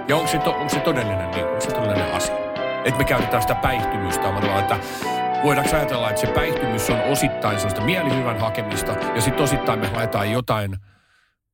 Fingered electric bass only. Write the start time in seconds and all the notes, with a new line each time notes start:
0.10 A1
1.02 B1
1.64 A1
1.82 A2
1.95 C#2
2.26 G1
2.57 C2
3.05 B1
3.49 B1
4.11 C2
4.58 C2
4.72 F#1
5.03 B1
5.95 C2
6.57 B1
6.74 B2
7.17 B1
7.48 E2
7.98 F#2
8.40 E2
8.72 E3
9.03 E2
9.33 E2
9.64 D2
9.82 D2
9.95 A1